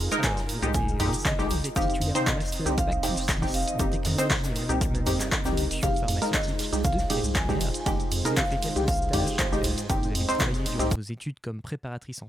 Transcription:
Already playing: D#4 F4 G#4 A#4 A#5
0.11 G#3 D#4 A#4, closed hi-hat, shaker
0.17 A#5
0.23 G#5, kick, snare, clap, closed hi-hat, shaker
0.37 snare, closed hi-hat, shaker
0.49 open hi-hat, shaker
0.62 C2 G#3 D#4 G4, closed hi-hat, shaker
0.74 G#5, kick, closed hi-hat, shaker
0.88 shaker
0.99 F2 G#3 D#4 G4, kick, open hi-hat, shaker
1.13 closed hi-hat, shaker
1.25 D#5, kick, snare, clap, closed hi-hat, shaker
1.39 G#1 G#3 D#4 G4, snare, shaker
1.50 C2, open hi-hat, shaker
1.64 closed hi-hat, shaker
1.76 F1 C4 D#4 G4 C5 D#5 F5, kick, closed hi-hat, shaker
1.90 closed hi-hat, shaker
2.01 F2, open hi-hat, shaker
2.15 C4 D#4 C5, snare, closed hi-hat, shaker
2.26 D#5, kick, snare, clap, closed hi-hat, shaker
2.40 snare, closed hi-hat, shaker
2.52 open hi-hat, shaker
2.65 C2 C4 D#4 G4, snare, closed hi-hat, shaker
2.78 F5, kick, closed hi-hat, shaker
2.92 shaker
3.03 F1 C4 D#4 G4 G5, snare, open hi-hat, shaker
3.17 F1, snare, shaker
3.28 kick, snare, clap, closed hi-hat, shaker
3.42 C4 D#4 G4, kick, snare, shaker
3.54 F1 F5, open hi-hat, shaker
3.68 D#5, closed hi-hat, shaker
3.79 F1 C4 D#4 G4 A#4, kick, closed hi-hat, shaker
3.93 closed hi-hat, shaker
4.05 F2, snare, open hi-hat, shaker
4.18 C4 D#4 C5, snare, closed hi-hat, shaker
4.30 kick, snare, clap, closed hi-hat, shaker
4.44 snare, closed hi-hat, shaker
4.56 open hi-hat, shaker
4.69 C2 C4 D#4 G4, closed hi-hat, shaker
4.81 kick, closed hi-hat, shaker
4.95 closed hi-hat, shaker
5.06 F2 C4 D#4 G4, kick, snare, open hi-hat, shaker
5.20 snare, clap, closed hi-hat, shaker
5.32 kick, snare, clap, closed hi-hat, shaker
5.45 C2 C4 D#4 G4, snare, closed hi-hat, shaker
5.46 shaker
5.57 C2, open hi-hat, shaker
5.71 F1, closed hi-hat, shaker
5.82 F1 G#3 D#4 F4 G4 G#4 C5 F5, kick, closed hi-hat, ride, shaker
5.83 shaker
5.96 closed hi-hat, shaker
6.08 F2, open hi-hat, ride, shaker
6.22 G#3 D#4 A#4, snare, closed hi-hat, shaker
6.34 D#5, kick, snare, clap, closed hi-hat, ride, shaker
6.47 snare, closed hi-hat, shaker
6.59 snare, open hi-hat, ride, shaker
6.73 C2 G#3 D#4 G4, snare, closed hi-hat, shaker
6.84 F5, kick, closed hi-hat, ride, shaker
6.98 snare, shaker
7.10 F1 G#3 D#4 G4, open hi-hat, ride, shaker
7.24 C2, shaker
7.35 G#5, kick, snare, clap, closed hi-hat, ride, shaker
7.49 G#3 D#4 G4, kick, snare, shaker
7.60 F1, open hi-hat, ride, shaker
7.74 closed hi-hat, shaker
7.80 G#5
7.86 F1 G#3 D#4 G4 G5, kick, closed hi-hat, ride, shaker
8.00 closed hi-hat, shaker
8.12 F2, open hi-hat, ride, shaker
8.25 G#3 D#4 A#4, closed hi-hat, shaker
8.37 F5, kick, snare, clap, closed hi-hat, ride, shaker
8.51 snare, closed hi-hat, shaker
8.62 open hi-hat, ride, shaker
8.76 C2 G#3 D#4 G4, closed hi-hat, shaker
8.88 F5, kick, closed hi-hat, ride, shaker
9.02 shaker
9.13 F2 G#3 D#4 G4, kick, open hi-hat, ride, shaker
9.27 closed hi-hat, shaker
9.38 C5, kick, snare, clap, closed hi-hat, ride, shaker
9.52 G#1 G#3 D#4 G4, snare, shaker
9.64 C2, open hi-hat, ride, shaker
9.78 closed hi-hat, shaker
9.89 F1 C4 D#4 G4 D#5, kick, closed hi-hat, ride, shaker
10.03 closed hi-hat, shaker
10.15 F2, open hi-hat, ride, shaker
10.28 C4 D#4 C5, snare, closed hi-hat, shaker
10.40 kick, snare, clap, closed hi-hat, ride, shaker
10.54 snare, closed hi-hat, shaker
10.66 snare, open hi-hat, ride, shaker
10.79 C2 C4 D#4 G4, snare, closed hi-hat, shaker
10.91 kick, closed hi-hat, ride, shaker

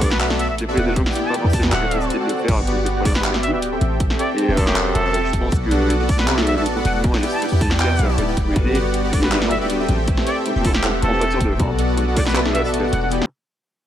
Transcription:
Already playing: B1 A3 B3 D4 F#4 A4 D5 F#5
0.01 A4 D5, kick, open hi-hat
0.11 B4, clap, snare
0.20 B3 F#4 A4 B4 D5 E5 F#5, clap, closed hi-hat
0.30 snare
0.39 E5 F#5, closed hi-hat
0.49 A1 E5
0.58 closed hi-hat
0.68 B3 F#4 A4 D5 E5
0.77 E1 A4 F#5, closed hi-hat
0.87 B4 F#5
0.96 E3 B3 D4 E4 G4 D5 E5 G5, kick, closed hi-hat
1.06 snare
1.15 B3 E4 G4 D5 E5 G5, closed hi-hat
1.25 A5
1.34 closed hi-hat
1.44 E2 B3 E4 G4 D5 G5
1.53 G4 A5, kick, open hi-hat
1.63 B4, clap, snare
1.72 D1 D3 C4 F#4 A4 D5 E5 F#5, clap, closed hi-hat
1.91 F#5, closed hi-hat
2.01 C4 F#4 A4 D5 A5
2.10 closed hi-hat
2.20 C4 F#4 A4 D5 F#5
2.29 A4, closed hi-hat
2.39 C5
2.48 G1 B3 F#4 G4 D5 F#5, kick, closed hi-hat, crash
2.67 B3 F#4 G4 D5 F#5, closed hi-hat
2.86 closed hi-hat
2.96 B3 F#4 G4 D5 F#5
3.05 D5, kick, open hi-hat
3.15 B4, clap, snare
3.24 B3 F#4 G4 B4 D5 E5, clap, closed hi-hat
3.34 snare
3.43 E5, closed hi-hat
3.53 D1 B3 F#4 G4 D5 E5 G5
3.62 closed hi-hat
3.72 C4 G4 A4 E5 G5
3.81 A1, closed hi-hat
4.00 C4 G4 A4 E5 G5, kick, closed hi-hat
4.10 snare
4.19 C4 G4 A4 D5 E5 G5, closed hi-hat
4.38 closed hi-hat
4.48 E1 C4 G4 A4 E5 G5
4.57 A4, kick, open hi-hat
4.67 G4, clap, snare
4.76 C4 G4 A4 E5 F#5, clap, closed hi-hat
4.95 E1 A4, closed hi-hat
5.05 C4 G4 A4 E5 A5
5.14 closed hi-hat
5.24 C4 G4 A4 E5 G5
5.33 E1, kick, closed hi-hat
5.52 B1 B3 F#4 A4 D5 F#5, kick, closed hi-hat
5.71 B3 F#4 A4 D5 F#5, closed hi-hat
5.90 closed hi-hat
6.00 B3 F#4 A4 D5 F#5
6.09 D5, kick, open hi-hat
6.19 B4, clap, snare
6.28 B3 F#4 A4 B4 D5 E5, clap, closed hi-hat
6.38 snare
6.47 E5, closed hi-hat
6.57 A1 B3 F#4 A4 D5 E5 A5
6.66 closed hi-hat
6.76 B3 F#4 A4 D5 F#5
6.85 E1 F#5, closed hi-hat
6.95 F#5
7.04 B3 E4 G4 D5 G5, kick, closed hi-hat
7.14 snare
7.23 B3 E4 G4 D5 G5, closed hi-hat
7.33 A5
7.42 closed hi-hat
7.52 E2 B3 E4 G4 D5 G5
7.61 A5, kick, open hi-hat
7.71 clap, snare
7.80 B3 E4 G4 D5 F#5 G5, clap, closed hi-hat
7.99 B1, closed hi-hat
8.09 B3 E4 G4 D5 A5
8.18 D1, closed hi-hat
8.28 B3 E4 G4 D5 G5
8.37 E1, kick, closed hi-hat
8.54 G1 G3 B3 D4 F#4 G4 A4 B4 D5 F#5, kick, closed hi-hat
8.75 B3 F#4 G4 D5 F#5, closed hi-hat
8.94 closed hi-hat
9.04 B3 F#4 G4 D5 F#5
9.12 G3 D4 F#4 A4 B4 D5, kick, open hi-hat
9.23 B4, clap, snare
9.32 B3 F#4 G4 B4 D5 E5, clap, closed hi-hat
9.42 snare
9.50 G3 D4 F#4 A4 D5 E5, closed hi-hat
9.60 D1 G3 B3 D4 F#4 G4 A4 D5 E5 G5
9.70 closed hi-hat
9.80 C4 G4 A4 E5 G5
9.89 A1, closed hi-hat
10.06 A3 C4 E4 G4 A4 B4 C5 E5 G5, kick, closed hi-hat
10.17 snare
10.27 C4 G4 A4 D5 E5 G5, closed hi-hat
10.46 closed hi-hat
10.56 E1 C4 G4 A4 E5 G5
10.64 A3 E4 G4 A4 B4 C5, kick, open hi-hat
10.75 G4, clap, snare
10.83 C4 G4 A4 E5 F#5, clap, closed hi-hat
11.02 E1 A3 E4 G4 A4 B4 C5, closed hi-hat
11.11 A3 C4 E4 G4 A4 B4 E5 A5
11.15 C5
11.21 closed hi-hat
11.32 C4 G4 A4 E5 G5
11.41 E1, kick, closed hi-hat
11.58 B1 B2 B3 F#4 A4 D5 F#5, kick, closed hi-hat
11.62 D5
11.79 B3 F#4 A4 D5 F#5, closed hi-hat
11.97 closed hi-hat
12.08 B3 F#4 A4 D5 F#5
12.16 B2 B3 F#4 A4 D5, kick, open hi-hat
12.26 B4, clap, snare
12.36 B3 F#4 A4 B4 D5 E5, clap, closed hi-hat
12.46 snare
12.54 B2 B3 F#4 A4 E5, closed hi-hat
12.62 A1 B2 B3 F#4 A4 D5 E5 A5
12.67 E5
12.74 closed hi-hat
12.84 B3 F#4 A4 D5 F#5
12.93 E1 F#5, closed hi-hat
13.02 F#5
13.10 E3 B3 E4 F#4 G4 D5 G5, closed hi-hat
13.14 D5
13.22 snare

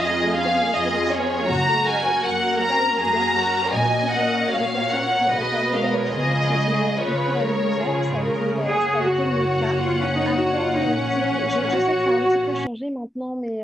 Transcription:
Already playing: G#4
0.00 F2 F4 G#4 D#5
0.35 C#4 F4 F5
0.72 F2 F4 G#4 D#5
1.10 C#4 F4 C#5
1.48 F#1 F#2 A#3 F#4 A#5
1.86 C#4 A#4 G#5
2.21 F#2 A#3 F#4 A#4 F#5
2.59 C#4 A#4 A#5
2.97 F#2 A#3 F#4 G#4 A#5
3.36 C#4 F#4 A#4
3.72 A#1 A#2 A#3 F#4 D#5 G#5
4.11 C#4 A#4 F#5
4.49 A#2 A#3 F#4 C#5 F5
4.89 C#4 A#4 F#5
5.29 B1 B2 B3 G#4 B4 D#5
5.70 G#3 A#4 B4
5.74 F5
5.82 D#5
5.94 C#5
6.05 D#5
6.10 C#2 F3 F4 D#5
6.14 C#3 G#4
6.53 G#3 G#4
6.96 C#3 F3 F4 B4 C#5
7.38 G#3 G#4 A#4
7.80 C#3 F3 F4 G#4
8.21 G#3 G#4 A#4
8.62 F#1 A#3 G#4 C#5 F#5
9.03 F#4
9.79 F4
10.00 C#4
10.18 D#4
10.37 F#4
10.54 F4
10.73 D#4
10.91 A#1 C#4
11.72 F#4
12.47 C#4

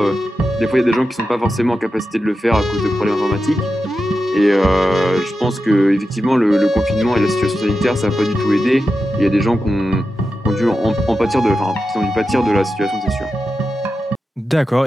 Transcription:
0.00 F#4
0.12 taiko high, high woodblock
0.25 taiko high, high woodblock
0.39 C#5, taiko, taiko low-mid, taiko mid, taiko high, high woodblock
0.52 taiko high
0.66 taiko high, high woodblock
0.79 taiko high, high woodblock
0.91 taiko rim, taiko high, high woodblock
1.05 taiko high
1.18 taiko rim, taiko high, high woodblock
1.32 taiko high, high woodblock
1.45 taiko low-mid, taiko mid, taiko high, high woodblock
1.58 taiko high
1.72 taiko high, high woodblock
1.85 taiko high, high woodblock
1.98 taiko high, high woodblock
2.11 taiko high
2.25 taiko high, high woodblock
2.38 taiko high, high woodblock
2.52 G#4, taiko, taiko low-mid, taiko high, high woodblock
2.65 taiko high
2.78 F#4, taiko low-mid, taiko high, high woodblock
2.91 taiko low-mid, taiko high, high woodblock
3.04 F#4, taiko high, high woodblock
3.18 taiko high
3.31 D#4, taiko low-mid, taiko high, high woodblock
3.44 taiko high, high woodblock
3.57 C#5, taiko low-mid, taiko high, high woodblock
3.84 F#4, taiko high, high woodblock
3.98 taiko low-mid, taiko high, high woodblock
4.11 taiko high, high woodblock
4.24 taiko high
4.37 G#4, taiko high, high woodblock
4.50 taiko high, high woodblock
4.64 taiko, taiko mid, taiko high, high woodblock
4.78 taiko high
4.90 taiko mid, taiko high, high woodblock
5.04 taiko mid, taiko high, high woodblock
5.17 taiko high, high woodblock
5.30 taiko high
5.44 taiko mid, taiko high, high woodblock
5.58 taiko high, high woodblock
5.70 taiko mid, taiko high, high woodblock
5.97 taiko high, high woodblock
6.10 taiko mid, taiko high
6.23 taiko high, high woodblock
6.37 taiko high
6.50 C#5, taiko high, high woodblock
6.63 taiko high, high woodblock
6.76 taiko, taiko high, high woodblock
6.89 taiko low-mid, taiko high
7.02 F#4, taiko high
7.15 taiko low-mid, taiko high
7.29 taiko high, high woodblock
7.42 taiko low-mid, taiko high
7.55 G#4, taiko high, high woodblock
7.68 taiko low-mid, taiko high, high woodblock
7.81 taiko low-mid, taiko high, high woodblock
7.95 taiko low-mid
8.08 G#4, taiko low-mid, taiko high, high woodblock
8.21 taiko high, high woodblock
8.33 F#4, taiko low-mid, taiko high, high woodblock
8.47 taiko high
8.60 taiko high, high woodblock
8.71 F#4, taiko high, high woodblock
8.76 D#4
8.87 C#5, taiko, taiko low-mid, taiko mid, taiko high, high woodblock
8.99 taiko low-mid, taiko mid, taiko high
9.13 taiko low-mid, taiko mid, taiko high, high woodblock
9.27 taiko low-mid, taiko mid, taiko high, high woodblock
9.40 taiko low-mid, taiko mid, taiko high, high woodblock
9.53 taiko low-mid, taiko mid
9.67 taiko, taiko low-mid, taiko mid, taiko high
9.80 taiko high, high woodblock
9.92 taiko low-mid, taiko mid, taiko high, high woodblock
10.19 taiko low-mid, taiko mid, taiko high, high woodblock
10.32 high woodblock
10.45 B4, taiko low-mid, taiko mid, taiko high, high woodblock
10.59 taiko high
10.71 C#5, taiko high, high woodblock
10.84 taiko low-mid, taiko mid, taiko high, high woodblock
10.98 taiko, taiko low-mid, taiko high, high woodblock
11.11 taiko high
11.24 G#5, taiko low-mid, taiko high, high woodblock
11.36 taiko low-mid, taiko high, high woodblock
11.50 taiko low-mid, taiko high, high woodblock
11.63 taiko high
11.75 F#5, taiko rim, taiko high, high woodblock
11.89 taiko high, high woodblock
12.02 taiko low-mid, taiko high, high woodblock
12.15 taiko low-mid, taiko high
12.27 G#5, taiko low-mid, taiko high, high woodblock
12.42 taiko low-mid, taiko high, high woodblock
12.55 taiko low-mid, taiko high, high woodblock
12.68 taiko high
12.79 F#5, taiko high, high woodblock
12.94 taiko high, high woodblock
13.06 D#5, taiko, taiko mid, taiko high, high woodblock
13.20 taiko high
13.32 C#5, taiko mid, taiko high, high woodblock
13.46 taiko mid, taiko high, high woodblock
13.59 taiko mid, taiko high, high woodblock
13.73 taiko high
13.85 taiko rim, taiko high, high woodblock
13.99 taiko high, high woodblock
14.11 taiko mid, taiko high, high woodblock

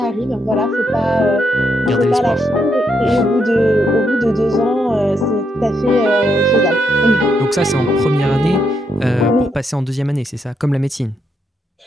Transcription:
Already playing: G4
0.19 C2
0.51 B3 D4 G4
0.72 B4
0.88 F1 C5
0.93 D5
1.03 C5
1.19 C4 F4 G#4
1.38 B4
1.54 C2
1.86 C4 F4 G#4
1.93 B4
2.02 G#4
2.21 F1 C5
2.39 D5
2.53 C4 F4 G#4 D#5
2.59 D5
2.71 D#5
2.87 C2 F5
3.17 C4 F4 G4
3.23 G#4
3.40 B4
3.54 G1
3.58 C5
3.86 B3 D4 G4
4.07 B4
4.21 D2 G4
4.52 B3 D4 G4
4.57 G#4
4.75 G#4
4.87 G1 G4
5.21 B3 D4 G4
5.55 D2
5.87 B3 D4 G4
6.05 B4
6.22 G1 C5
6.52 B3 D4 G4
6.71 B4
6.89 D2
7.20 B3 D4 G4 G#4
7.55 G1 G4
7.61 G#4
7.68 F4 G4
7.87 B3 D4 G4
8.19 D2 G#4
8.52 B3 D4 G4
8.88 G1
9.19 B3 D4 F4

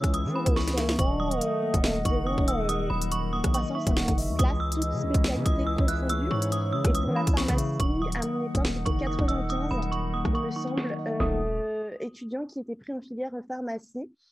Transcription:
Already playing: E3 G#3 C#4 E4 G#4 C#5 E5 E6
0.04 C#2, kick, cross-stick, closed hi-hat
0.14 E3 D#6, closed hi-hat
0.25 E3
0.35 E4 B5
0.46 C#2, kick, closed hi-hat
0.56 E3 C#6, snare
0.68 snare, closed hi-hat
0.77 E5, snare, closed hi-hat
0.89 snare
0.99 D#1 D#3 D#4 A#4 D#5 F#5 C#6, kick, closed hi-hat
1.20 F#3 D#6
1.31 closed hi-hat
1.41 D#3, closed hi-hat
1.63 A#3
1.74 D#1, kick, closed hi-hat
1.84 D#3, snare
2.05 F#1 D#4 C#6, kick, closed hi-hat
2.27 D#3 D#6
2.38 D#1, kick
2.48 D#5 E6, closed hi-hat
2.69 D#3 F#5 D#6, closed hi-hat
2.90 D#1 F#3 B5
3.02 closed hi-hat
3.12 D#3 C#6, closed hi-hat
3.33 A#3 D#6
3.44 A#1, kick, cross-stick, closed hi-hat
3.54 D#3 D#5 C#6, closed hi-hat
3.75 D#4 E5 C#6
3.87 D#1, kick, closed hi-hat
3.96 D#3 F#5, snare
4.08 F#1, kick, closed hi-hat
4.18 D#5 E5, open hi-hat
4.29 D#2
4.39 C#2 E3 C#4 E4 G#4 D#5 D#6, kick, closed hi-hat
4.60 G#3 E6
4.72 closed hi-hat
4.82 E3, closed hi-hat
4.93 C#3
5.03 C#2 C#4
5.14 C#2, kick, closed hi-hat
5.24 E3, snare
5.36 C#3
5.46 C#2 E4 D#6, kick, closed hi-hat
5.67 E3 E6
5.78 C#2, kick
5.88 E5 F#6, closed hi-hat
6.09 E3 C#5 E6, closed hi-hat
6.31 G#2 G#3 C#6
6.42 closed hi-hat
6.52 E3 D#6, closed hi-hat
6.73 C#3 C#4 E6
6.85 C#2, kick, cross-stick, closed hi-hat
6.95 E3 D#6, closed hi-hat
7.06 E3
7.16 E4 B5
7.27 C#2, kick, closed hi-hat
7.37 E3 C#6, snare
7.48 C#3, kick, closed hi-hat
7.58 E5, closed hi-hat
7.80 D#1 D#3 D#4 A#4 F#5 C#6, kick, closed hi-hat
8.01 F#3 D#6
8.12 closed hi-hat
8.22 D#3, closed hi-hat
8.44 A#3
8.55 D#1, kick, closed hi-hat
8.65 D#3, snare
8.86 F#1 D#4 C#6, kick, closed hi-hat
9.07 D#3 D#6
9.19 D#1, kick
9.28 D#5 E6, closed hi-hat
9.50 D#3 D#6, closed hi-hat
9.71 D#1 F#3 B5
9.82 closed hi-hat
9.92 D#3 C#6, closed hi-hat
10.14 A#3 D#6
10.25 A#1, kick, cross-stick, closed hi-hat
10.35 D#3 C#6, closed hi-hat
10.56 D#4 C#6
10.68 closed hi-hat
10.77 D#3, snare
10.89 closed hi-hat
10.99 D#5, open hi-hat
11.20 D#1 D#3 F#3 A#3 D#4 A#4 F#5 D#6, snare, floor tom

